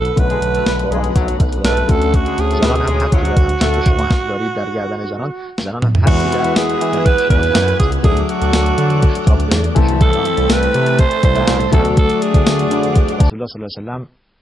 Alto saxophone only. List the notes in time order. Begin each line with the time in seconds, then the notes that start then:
Already playing: A4
0.19 B4
1.65 B4
1.90 A4
2.15 F#4
2.40 G#4
3.14 F#4
6.07 F#4
6.56 G#4
7.05 B4
7.30 B4
7.79 G#4
8.05 G#4
8.23 G#4
8.30 F#4
10.01 A4
10.52 B4
11.00 C5
11.25 C5
11.73 A4
11.98 A4
12.22 G#4